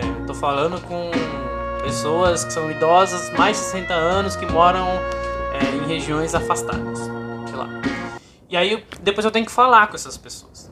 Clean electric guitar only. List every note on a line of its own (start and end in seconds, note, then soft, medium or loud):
1.13 1.36 A#2 soft
1.13 1.36 F3 medium
1.13 1.36 A#3 medium
1.13 1.36 C#4 medium
3.35 3.60 A#2 medium
3.35 3.59 F3 medium
3.35 3.59 A#3 medium
3.35 3.59 C#4 medium
5.60 5.84 A#2 medium
5.60 5.83 F3 medium
5.60 5.83 A#3 medium
5.60 5.83 C#4 soft
7.83 8.07 A#2 medium
7.83 8.07 F3 medium
7.83 8.07 A#3 medium
7.83 8.06 C#4 medium